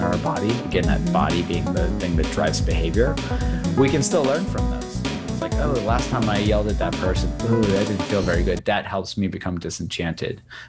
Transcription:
Already playing: fingered electric bass A2, ambient pad D3 A3 B3
0.02 reed electric piano B4
0.13 fingered electric bass A1, snare, ride
0.26 reed electric piano D4, ride
0.36 reed electric piano B3, ride
0.49 reed electric piano A3, snare
0.60 reed electric piano D4
0.73 fingered electric bass B1
0.83 fingered electric bass G#1, ambient pad F#3 G#3, reed electric piano G#3, kick, ride
1.06 reed electric piano D#4, ride
1.20 fingered electric bass G#1
1.30 fingered electric bass B1, snare, ride
1.53 fingered electric bass G#1, reed electric piano F#3, ride
1.66 reed electric piano C#4, ride
1.77 reed electric piano F#3, muted fingered electric bass stroke, kick, ride
1.90 fingered electric bass G#2, reed electric piano C#4
2.00 snare, ride
2.13 fingered electric bass G#1, kick
2.24 reed electric piano B3, snare, ride
2.37 fingered electric bass G#2, reed electric piano C#4
2.47 fingered electric bass G#1, reed electric piano B3, ride
2.60 kick
2.71 fingered electric bass G#1, kick, ride
2.94 kick, ride
3.07 fingered electric bass G#1, reed electric piano C#4
3.17 fingered electric bass B1, snare, ride
3.31 reed electric piano B3, kick
3.41 fingered electric bass G#1, reed electric piano B3, kick, ride
3.64 fingered electric bass F#2, reed electric piano C#4, ride
3.78 reed electric piano G#4
3.88 fingered electric bass F#1, snare, ride
4.01 reed electric piano G#3, ride
4.11 reed electric piano B3, ride
4.24 reed electric piano B3, snare
4.35 reed electric piano B3, open hi-hat
4.48 fingered electric bass G#1
4.58 fingered electric bass B1, ambient pad D3 A3 B3, reed electric piano B3, kick, ride
4.81 reed electric piano F#4, ride
4.95 fingered electric bass B1
5.05 fingered electric bass D2, snare, ride
5.28 fingered electric bass B1, reed electric piano A3, ride
5.42 reed electric piano E4, ride
5.52 reed electric piano A3, muted fingered electric bass stroke, kick, ride
5.65 fingered electric bass B2, reed electric piano E4
5.75 snare, ride
5.89 fingered electric bass B1, kick
5.99 reed electric piano D4, snare, ride
6.12 fingered electric bass B2, reed electric piano E4
6.22 fingered electric bass B1, reed electric piano D4, snare, ride
6.35 snare, ride
6.46 fingered electric bass B1, kick, ride
6.69 kick, ride
6.82 fingered electric bass B1, reed electric piano E4
6.93 fingered electric bass D2, snare, ride
7.06 reed electric piano D4, kick
7.16 fingered electric bass B1, reed electric piano D4, kick, ride
7.39 fingered electric bass A2, reed electric piano E4, ride, reverse cymbal
7.53 reed electric piano B4
7.63 fingered electric bass A1, snare, ride
7.70 snare, ride
7.76 reed electric piano B3, snare, ride
7.81 snare, ride
7.86 reed electric piano D4, ride
7.99 reed electric piano D4, snare
8.10 reed electric piano D4, snare, ride
8.23 fingered electric bass B1
8.33 fingered electric bass G#1, ambient pad F#3 G#3, reed electric piano G#3, kick, ride

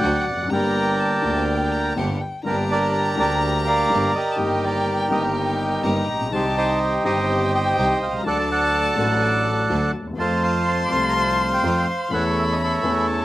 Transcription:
Already playing: bandoneon D5 F#5 G5, violin F#5
0.01 grand piano D2 D3 F#3 A3 F#4, double bass D2, string section A3 D4 F#4
0.27 double bass F1, grand piano E2, bandoneon F#5
0.37 grand piano F2
0.43 grand piano F#2
0.48 grand piano G1 G2 D3 G3 A#3 G4, double bass G1, string section A#3 D4 G4, violin A#5
0.53 bandoneon A#4 D5 G5
1.00 violin A5
1.22 grand piano D2 D3 G3 A#3, double bass D2, string section A#3 D4 G4
1.26 grand piano G4
1.48 violin G5
1.72 violin A#5
1.96 grand piano G1 G2 D3 G3 A#3 G4, double bass G1, string section A#3 D4 G4, violin F#5
2.21 violin G5
2.43 grand piano G1 G2 D3 G3 A#3 G4, double bass G1, string section A#3 D4 G4, bandoneon D4 A#4, violin A#5
2.47 bandoneon G4
2.72 bandoneon G4 A#4 D5
3.15 grand piano D2 D3 G3 A#3, double bass D2, string section A#3 D4 G4
3.19 grand piano G4, bandoneon G4 A#4 D5
3.66 bandoneon A#4 D5 F5
3.90 grand piano G1 G2 D3 G3 A#3 G4, double bass G1, string section A#3 D4 G4
4.15 bandoneon G4 A#4 D#5
4.32 violin A5
4.36 grand piano G1 G2 D#3 G3 A#3 G4, double bass G1, string section A#3 D#4 G4, violin G5
4.64 bandoneon G4 A#4 D5
5.08 grand piano G1 G2 D#3 G3 A#3, double bass G1, string section A#3 D#4 G4, bandoneon D#5
5.12 grand piano G4
5.35 bandoneon A#4, violin G5
5.40 bandoneon D#4 G4
5.82 double bass G1, grand piano G1 G2 D#3 G3 A#3 G4, string section A#3 D#4 G4, violin A#5
6.08 double bass A#1
6.14 grand piano A1
6.21 grand piano A#1
6.26 grand piano B1
6.30 double bass C2, grand piano C2 C3 D#3 G3 C4 G4, string section C4 D#4 G4, bandoneon C5, violin A5
6.35 bandoneon D#4 G4
6.57 bandoneon G4 C5 D#5
6.80 violin G5
7.03 double bass G1, grand piano G1 G2 D#3 G3 C4 G4, string section C4 D#4 G4, bandoneon G4 C5 D#5
7.55 bandoneon C5 D#5 G5
7.76 grand piano C2 C3 D#3 G3 C4 G4, double bass C2, string section C4 D#4 G4
8.01 double bass C2, bandoneon F5
8.06 grand piano B1
8.13 grand piano C2
8.18 grand piano C#2, violin A#5
8.23 double bass D2, grand piano D2 D3 F#3 A3 D4, string section A3 D4 F#4, bandoneon D5, violin A5
8.27 bandoneon A4 F#5, grand piano A4
8.40 bandoneon A5
8.51 bandoneon A4 D5 F#5
8.95 grand piano A1 A2 F#3 A3 D4, double bass A1, string section A3 D4 F#4
8.99 grand piano A4
9.22 violin A5
9.69 double bass D2, grand piano D2 D3 F#3 A3 D4 A4, string section A3 D4 F#4
9.94 double bass D#2
10.00 grand piano D2
10.07 grand piano D#2
10.13 grand piano E2 F3
10.17 double bass F2, grand piano F2 A3 C4 A4, string section A3 C4 F4, bandoneon C5 F5 A5, violin C6
10.43 bandoneon F5 A5 C6
10.86 grand piano F3 A3, bandoneon D6
10.90 grand piano C2 C3 C4 A4, double bass C2, string section A3 C4 F4, bandoneon C6
11.08 bandoneon A#5
11.16 bandoneon C5 F5 A5
11.53 bandoneon C5 G5
11.62 double bass F2, grand piano F2 F3 A3 C4 A4, string section A3 C4 F4
11.89 bandoneon F5
12.09 grand piano E2 E3 A3 C#4, double bass E2, string section A3 C#4, violin B5
12.13 string section E4, grand piano A4, bandoneon A4 C#5 F#5
12.39 bandoneon E5
12.52 bandoneon D#5
12.63 bandoneon A4 C#5 E5
12.81 double bass E2, grand piano E2 E3 A3 C#4, string section A3 C#4 E4
12.85 grand piano A4
13.07 violin A5

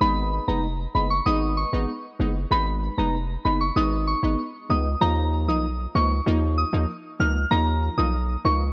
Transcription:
0.01 808-style bass G#1, synth stab G#3 B3 D#4, synth bell B5
0.48 808-style bass F1, synth stab G#3 B3 D#4, synth bell A#5
0.95 808-style bass F#1, synth stab G#3 B3 D#4, synth bell B5
1.10 synth bell C#6
1.26 808-style bass G#1, synth stab G#3 B3 D#4, synth bell D#6
1.57 synth bell C#6
1.72 808-style bass G#1, synth stab G#3 B3 D#4
2.19 808-style bass F#1, synth stab G#3 B3 D#4
2.50 808-style bass G#1, synth stab G#3 B3 D#4, synth bell B5
2.98 808-style bass F1, synth stab G#3 B3 D#4, synth bell A#5
3.44 808-style bass F#1, synth stab G#3 B3 D#4, synth bell B5
3.61 synth bell C#6
3.76 808-style bass G#1, synth stab G#3 B3 D#4, synth bell D#6
4.07 synth bell C#6
4.23 808-style bass G#1, synth stab G#3 B3 D#4
4.69 808-style bass C#2, synth stab G#3 B3 D#4, synth bell D#6
5.01 808-style bass D#2, synth stab F3 A#3 D#4, synth bell A#5
5.48 808-style bass B1, synth stab F3 A#3 D#4, synth bell D#6
5.95 808-style bass C#2, synth stab F3 A#3 D#4, synth bell C#6
6.26 808-style bass D#2, synth stab F3 A#3 D#4
6.58 synth bell D#6
6.73 808-style bass D#2, synth stab F3 A#3 D#4
7.20 808-style bass C#2, synth stab F3 A#3 D#4, synth bell F6
7.51 808-style bass D#2, synth stab F3 A#3 D#4, synth bell A#5
7.98 808-style bass B1, synth stab F3 A#3 D#4, synth bell D#6
8.45 808-style bass C#2, synth stab F3 A#3 D#4, synth bell C#6

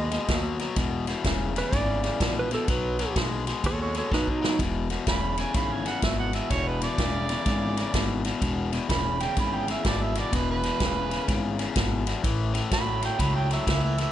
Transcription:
Already playing: upright bass D#2, electric slide guitar D#5
0.11 overdriven electric guitar B2 G#3, snare, ride
0.28 upright bass D#2, overdriven electric guitar B2 F#3, kick, snare, ride
0.59 overdriven electric guitar B2 F#3, snare, ride
0.76 upright bass E1, overdriven electric guitar E2 B2, kick, snare, ride
1.07 overdriven electric guitar E2 B2, snare, ride
1.24 upright bass E1, overdriven electric guitar E2 C#3, kick, snare, ride
1.56 overdriven electric guitar E2 C#3, electric slide guitar B4, snare, ride
1.72 upright bass G#1, overdriven electric guitar E2 C#3, electric slide guitar D5, kick, snare, ride
2.03 overdriven electric guitar E2 C#3, snare, ride
2.20 upright bass A#1, overdriven electric guitar E2 B2, kick, snare, ride
2.39 electric slide guitar B4
2.51 overdriven electric guitar E2 B2, electric slide guitar A4, snare, ride
2.68 upright bass B1, overdriven electric guitar B2 F#3, electric slide guitar B4, kick, snare, ride
2.99 overdriven electric guitar B2 F#3, snare, ride
3.16 upright bass B1, overdriven electric guitar B2 G#3, kick, snare, ride
3.47 overdriven electric guitar B2 G#3, snare, ride
3.64 upright bass D#2, overdriven electric guitar B2 G#3, electric slide guitar A4 C#5, kick, snare, ride
3.82 electric slide guitar A4 C#5
3.95 overdriven electric guitar B2 G#3, electric slide guitar A4 C#5, snare, ride
4.11 upright bass F#2, overdriven electric guitar B2 F#3, electric slide guitar D#4 B4, kick, snare
4.27 electric slide guitar D#4, kick
4.42 overdriven electric guitar B2 F#3, snare
4.59 upright bass E1, overdriven electric guitar E2 B2, kick, snare, ride
4.90 overdriven electric guitar E2 B2, snare, ride
5.07 upright bass E1, overdriven electric guitar E2 C#3, harmonica B5, kick, snare, ride
5.38 overdriven electric guitar E2 C#3, harmonica G#5, snare, ride
5.54 upright bass G#1, overdriven electric guitar E2 C#3, harmonica B5, kick, snare, ride
5.72 harmonica G#5
5.85 overdriven electric guitar E2 C#3, harmonica F#5, snare, ride
6.02 upright bass G#1, overdriven electric guitar E2 B2, harmonica E5, kick, snare, ride
6.19 harmonica F#5
6.33 overdriven electric guitar E2 B2, harmonica E5, snare, ride
6.50 upright bass E1, overdriven electric guitar E2 B2, harmonica C#5, kick, snare, ride
6.67 harmonica B4
6.81 overdriven electric guitar E2 B2, harmonica D5, snare, ride
6.98 upright bass E1, overdriven electric guitar E2 C#3, kick, snare, ride
7.29 overdriven electric guitar E2 C#3, snare, ride
7.46 upright bass G#1, overdriven electric guitar E2 C#3, kick, snare, ride
7.77 overdriven electric guitar E2 C#3, snare, ride
7.94 upright bass G#1, overdriven electric guitar E2 B2, kick, snare, ride
8.25 overdriven electric guitar E2 B2, snare, ride
8.42 upright bass E1, overdriven electric guitar E2 B2, kick, snare, ride
8.72 overdriven electric guitar E2 B2, snare, ride
8.88 upright bass E1, overdriven electric guitar E2 C#3, harmonica B5, kick, snare, ride
9.20 overdriven electric guitar E2 C#3, harmonica G5, snare, ride
9.37 upright bass G#1, overdriven electric guitar E2 C#3, harmonica B5, kick, snare, ride
9.55 harmonica G5
9.68 overdriven electric guitar E2 C#3, harmonica E5, snare, ride
9.85 upright bass G#1, overdriven electric guitar E2 B2, harmonica D5, kick, snare, ride
10.02 harmonica E5
10.15 overdriven electric guitar E2 B2, harmonica D5, snare, ride
10.32 upright bass E1, overdriven electric guitar E2 B2, harmonica B4, kick, snare, ride
10.51 harmonica B4
10.63 overdriven electric guitar E2 B2, snare, ride
10.80 upright bass E1, overdriven electric guitar E2 C#3, kick, snare, ride
11.10 overdriven electric guitar E2 C#3, snare, ride
11.27 upright bass G#1, overdriven electric guitar E2 C#3, kick, snare, ride
11.58 overdriven electric guitar E2 C#3, snare, ride
11.76 upright bass G#1, overdriven electric guitar E2 B2, kick, snare, ride
12.07 overdriven electric guitar E2 B2, snare, ride
12.24 upright bass A1, overdriven electric guitar A2 E3, kick, snare, ride
12.54 overdriven electric guitar A2 E3, snare, ride
12.71 upright bass A1, overdriven electric guitar A2 F#3, harmonica B5, kick, snare, ride
13.02 overdriven electric guitar A2 F#3, harmonica G5, snare, ride
13.19 upright bass C#2, overdriven electric guitar A2 F#3, harmonica B5, kick, snare, ride
13.36 harmonica G5
13.50 overdriven electric guitar A2 F#3, harmonica E5, snare, ride
13.67 upright bass C#2, overdriven electric guitar A2 E3, harmonica E5, kick, snare, ride
13.84 harmonica E5
13.98 overdriven electric guitar A2 E3, harmonica E5, snare, ride

